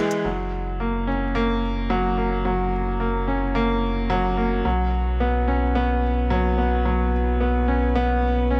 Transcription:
Already playing: E3 G#3 B3 G#4 B4
0.11 closed hi-hat
0.24 F#1 C#3 F#3
0.40 F#4
0.58 A#3
0.80 A#3
1.07 C#4 A#4
1.35 A#3
1.90 F#3
2.17 A#3
2.45 F#3
3.00 A#3
3.27 C#4
3.55 A#3
4.10 F#3
4.37 A#3
4.65 B1 F#3
4.86 B3
4.93 B4
5.20 B3
5.48 C#4
5.75 B3
6.30 F#3
6.58 B3
6.85 F#3
7.40 B3
7.68 C#4
7.95 B3
8.50 C#4

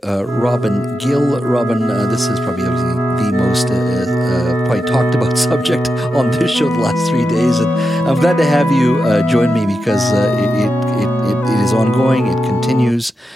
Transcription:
0.19 B2 B3 G#4 E5
0.59 B3 G#4 E5
1.00 B2 B3 G#4 E5
1.40 B3 G#4 E5
1.78 B2 B3 G#4 E5
2.17 B3 G#4 E5
2.56 B2 B3 G#4 E5
2.94 B3 G#4 E5
3.30 B2 B3 A4 D#5
3.68 B3 A4 D#5
4.05 B2 B3 A4 D#5
4.43 B3 A4 D#5
4.81 B2 B3 A4 D#5
5.21 B3 A4 D#5
5.63 B2 B3 A4 D#5
6.09 B3 A4 D#5
6.53 E3 B3 B4
6.94 G#3 E4
7.34 B3 C#5
7.75 G#3 E4
8.15 B3 B4
8.59 G#3 E4
9.04 B3 E5
9.46 G#3 E4
9.85 B2 B3 C#4 D#5
10.24 A3 B3
10.63 B3 C#4 C#5
11.01 A3 B3
11.41 B3 C#4 B4
11.80 A3 B3
12.20 B3 C#4 A4
12.59 A3 B3

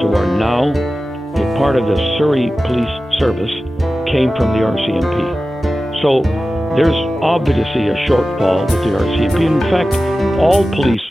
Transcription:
Already playing: E3 C4 E4 G4
0.12 D3 F3, bombo low
0.43 D3, bombo low
0.73 D3 D4 F4 A4, bombo low
1.33 A2 E3, bombo low
1.66 bombo low
1.79 E3
1.96 A3 C#4 E4, bombo low
2.20 A3
2.26 G3
2.57 D3 A3, bombo low
2.88 bombo low
3.19 A3 D4 F4, bombo low
3.65 bombo low
3.79 C3 E3, bombo low
4.09 G3, bombo low
4.27 A3
4.40 G3 C4 E4, bombo low
4.73 G3
4.82 G3
4.89 E3
5.01 D3 F3, bombo low
5.33 D3, bombo low
5.63 D3 A3 D4 F4, bombo low
6.24 A2 E3, bombo low
6.55 bombo low
6.70 E3
6.84 A3 C#4 E4, bombo low
7.16 C#3
7.39 F3
7.45 D3, bombo low
8.06 F3 A3 D4 F4, bombo low
8.39 A3 A4
8.56 G3 G4
8.68 D3 F3 F4, bombo low, shaker
8.97 F3 A3 D4 F4, bombo low
9.01 D3 D4
9.15 D3 D4, bombo low
9.29 A2 F3 F4, bombo low, shaker
9.38 G3 G4
9.46 F3 F4
9.60 G3 A3 D4 F4 G4, bombo rim, bombo low
9.91 C3, bombo low, shaker
10.19 G3 C4 E4, bombo low
10.38 bombo low
10.51 G2, bombo low, shaker
10.81 G3 C4 E4, bombo rim, bombo low

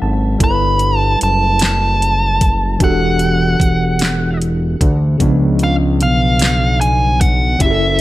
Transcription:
Already playing: F#3 C#4 E4 A4 F#5
0.02 G#1 A5
0.38 G1 G3 E4 A4, kick, closed hi-hat
0.44 A#4 B5
0.51 B4
0.79 closed hi-hat
0.98 A5
1.21 F#1 A5, closed hi-hat
1.59 snare, closed hi-hat
1.63 A5
2.02 closed hi-hat
2.41 kick, closed hi-hat
2.79 E1 E3 D4 F#4, kick, closed hi-hat
2.83 G4 A4 F#5
3.19 closed hi-hat
3.60 E1, kick, closed hi-hat
3.99 snare, closed hi-hat
4.42 closed hi-hat
4.81 D2, kick, closed hi-hat
5.18 C#2 C#3 B3 D4, kick, closed hi-hat
5.24 F3
5.59 closed hi-hat
5.63 F5
6.01 B1 F5, closed hi-hat
6.39 snare, closed hi-hat
6.81 G#5, closed hi-hat
7.21 F#5, kick, closed hi-hat
7.59 F#1 F#3 C#4 E5, kick, closed hi-hat
7.63 E4 G4
7.71 A4

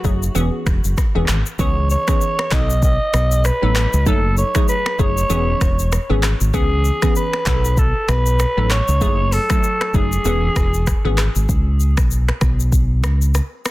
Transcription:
Already playing: F#4
0.04 F#1 F#3 A3 D#4 G#4, kick, shaker
0.23 shaker
0.35 E1 E3 B3 C#4 G#4, shaker
0.66 E1, finger snap, kick, cross-stick, shaker
0.84 F#1, shaker
0.98 finger snap, kick, cross-stick, shaker
1.15 E1 E3 B3 C#4 G#4
1.28 G#1, finger snap, cross-stick, clap, shaker
1.46 shaker
1.59 C#2 E3 B3 C#4 G#4 C#5, kick, shaker
1.90 C#5, shaker
2.08 E3 B3 C#4 G#4, finger snap, kick, cross-stick, shaker
2.21 shaker
2.39 finger snap, cross-stick
2.51 B1 F#3 B3 D#4 A4 D#5, finger snap, kick, cross-stick, clap, shaker
2.70 shaker
2.83 D#5, kick, shaker
3.14 B1, finger snap, cross-stick, shaker
3.32 shaker
3.45 B4, finger snap, cross-stick, shaker
3.62 A1 F#3 B3 D#4 A4
3.75 finger snap, cross-stick, clap, shaker
3.93 C#2, shaker
4.06 F#1 F#3 A3 D#4 A4, kick, shaker
4.37 C#5, shaker
4.55 F#3 A3 D#4 G#4, finger snap, kick, cross-stick, shaker
4.68 B4, shaker
4.86 finger snap, cross-stick
4.99 F#1 F#3 A3 D#4 G#4 C#5, kick, shaker
5.18 shaker
5.29 E1 E3 B3 C#4 G#4, shaker
5.61 E1, finger snap, kick, cross-stick, shaker
5.79 shaker
5.92 finger snap, cross-stick, shaker
6.09 G#1 E3 B3 C#4 G#4
6.23 finger snap, cross-stick, clap, shaker
6.41 G#1, shaker
6.53 C#2 E3 B3 C#4 G#4, kick, shaker
6.85 shaker
7.02 E3 B3 C#4 G#4, finger snap, kick, cross-stick, shaker
7.16 B4, shaker
7.33 finger snap, cross-stick
7.46 B1 F#3 B3 D#4 A4, finger snap, kick, cross-stick, clap, shaker
7.65 shaker
7.77 A4, kick, shaker
8.09 B1 B4, finger snap, cross-stick, shaker
8.26 shaker
8.39 finger snap, cross-stick, shaker
8.57 A1 F#3 B3 D#4 A4
8.70 C#5, finger snap, cross-stick, clap, shaker
8.88 C#2, shaker
9.01 F#1 F#3 A3 D#4 G#4, kick, shaker
9.32 A4, open hi-hat, shaker
9.50 F#3 A3 D#4 A4, finger snap, kick, cross-stick, shaker
9.63 shaker
9.81 finger snap, cross-stick
9.94 F#1 F#3 A3 D#4 G#4, kick, shaker
10.12 shaker
10.25 E1 E3 B3 C#4 G#4, shaker
10.56 E1, finger snap, kick, cross-stick, shaker
10.74 shaker
10.87 finger snap, kick, cross-stick, shaker
11.05 G#1 E3 B3 C#4 G#4
11.18 finger snap, cross-stick, clap, shaker
11.36 G#1, shaker
11.49 C#2, kick, shaker
11.80 shaker
11.97 B1, finger snap, kick, cross-stick, shaker
12.11 shaker
12.28 finger snap, cross-stick
12.41 B1, finger snap, kick, cross-stick, shaker
12.60 shaker
12.72 kick, shaker
13.03 C#2, finger snap, cross-stick, shaker
13.22 shaker
13.35 finger snap, cross-stick, shaker
13.65 finger snap, cross-stick, shaker

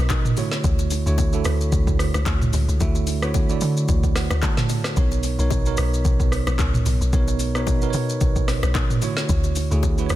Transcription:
Already playing: B2 B3 D#4 A#4 D#5
0.10 kick, clap, high bongo, low bongo, shaker
0.25 mid tom, shaker
0.37 D3 A3 E4 F#4 C#5, open hi-hat, high bongo, shaker
0.52 snare, shaker
0.64 D2, kick, low conga, shaker
0.79 high bongo, shaker
0.90 open hi-hat, low bongo, shaker
1.06 D2 D3 A3 E4 F#4 C#5, shaker
1.18 kick, high bongo, low conga, shaker
1.33 D3 A3 E4 F#4 A4, shaker
1.45 D2, cross-stick, open hi-hat, shaker
1.61 shaker
1.72 D2, kick, low conga, shaker
1.87 D2, kick, shaker
1.99 cross-stick, open hi-hat, shaker
2.14 C#2, cross-stick, low bongo, shaker
2.26 D2, kick, clap, high bongo, low bongo, shaker
2.42 mid tom, shaker
2.53 C#2, open hi-hat, high bongo, shaker
2.68 C#2, shaker
2.80 D2 D3 A3 E4 F#4 E5, kick, low conga, shaker
2.95 high bongo, shaker
3.07 open hi-hat, low bongo, shaker
3.22 D3 A3 E4 F#4 C#5, cross-stick, shaker
3.34 kick, high bongo, low conga, shaker
3.49 D3 A3 E4 F#4 D5, shaker
3.61 D3, open hi-hat, shaker
3.77 shaker
3.88 D2, kick, low conga, shaker
4.03 kick, shaker
4.16 F#5, cross-stick, snare, open hi-hat, shaker
4.31 D2, cross-stick, low bongo, shaker
4.42 A5, kick, clap, high bongo, low bongo, shaker
4.57 snare, mid tom, shaker
4.69 mid tom, open hi-hat, high bongo, shaker
4.84 cross-stick, snare, shaker
4.96 B1 B2 B3 D#4 A#4 C#5, kick, low conga, shaker
5.12 high bongo, shaker
5.23 open hi-hat, low bongo, shaker
5.38 B1 B2 B3 D#4 A#4 C#5, shaker
5.50 kick, high bongo, low conga, shaker
5.65 B2 B3 D#4 A#4 C#5, shaker
5.77 B1, cross-stick, open hi-hat, shaker
5.94 shaker
6.05 B1, kick, low conga, shaker
6.20 B1, kick, shaker
6.32 cross-stick, open hi-hat, shaker
6.47 A#1, cross-stick, low bongo, shaker
6.59 C#2, kick, clap, high bongo, low bongo, shaker
6.74 mid tom, shaker
6.86 B1, open hi-hat, high bongo, shaker
7.01 B1, shaker
7.13 B1 B2 B3 D#4 A#4 C#5, kick, low conga, shaker
7.28 high bongo, shaker
7.39 open hi-hat, low bongo, shaker
7.55 B2 B3 D#4 A#4 C#5, cross-stick, shaker
7.67 kick, high bongo, low conga, shaker
7.82 B2 B3 D#4 A#4 B4, shaker
7.90 B2 C#5, open hi-hat, shaker
8.09 shaker
8.21 B1, kick, low conga, shaker
8.36 kick, shaker
8.48 cross-stick, snare, open hi-hat, shaker
8.63 B1, cross-stick, low bongo, shaker
8.75 kick, clap, high bongo, low bongo, shaker
8.90 mid tom, shaker
9.02 D3 A3 E4 F#4 C#5, open hi-hat, high bongo, shaker
9.17 snare, shaker
9.29 D2, kick, low conga, shaker
9.44 high bongo, shaker
9.56 open hi-hat, low bongo, shaker
9.71 D2 D3 A3 E4 F#4 G#4, shaker
9.83 kick, high bongo, low conga, shaker
9.98 D3 A3 E4 F#4 B4, shaker
10.06 C#5, cross-stick, open hi-hat, shaker
10.10 D2

